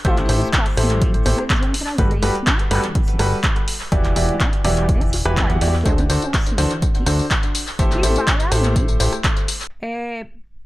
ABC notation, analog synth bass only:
X:1
M:4/4
L:1/16
Q:1/4=124
K:Ador
V:1 name="Analog synth bass" clef=bass
A,,,2 A,,, z3 A,,,4 A,,, z4 z | G,,,2 G,,, z3 G,,, z3 G,,, z4 z | E,,,2 E,,, z3 E,,,4- E,,, E,,,2 E,, E,,2 | D,,2 D,, z3 D,, z3 D,, z4 z |
A,,,2 A,,, z3 A,,,4 A,,, z4 z |]